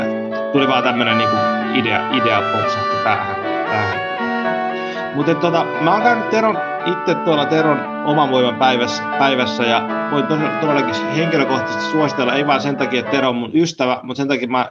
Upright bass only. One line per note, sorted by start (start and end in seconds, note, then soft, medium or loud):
0.00 0.30 A2 medium
0.57 1.36 A1 loud
1.36 1.86 A2 loud
2.14 2.93 G1 loud
2.92 3.41 G2 loud
3.67 4.46 F#1 loud
4.44 4.94 F#2 loud
5.22 6.02 B1 medium
6.01 6.52 B2 medium
6.79 6.97 D2 medium
7.33 7.49 A1 medium
7.58 7.76 D2 medium
8.37 8.54 D2 medium
8.89 9.05 A1 medium
9.14 9.31 D2 loud
9.90 10.07 E2 loud
10.43 10.59 B1 medium
10.68 10.85 E2 loud
11.47 11.65 E2 medium
12.00 12.17 B1 medium
12.26 12.44 E2 loud
13.05 13.23 A1 medium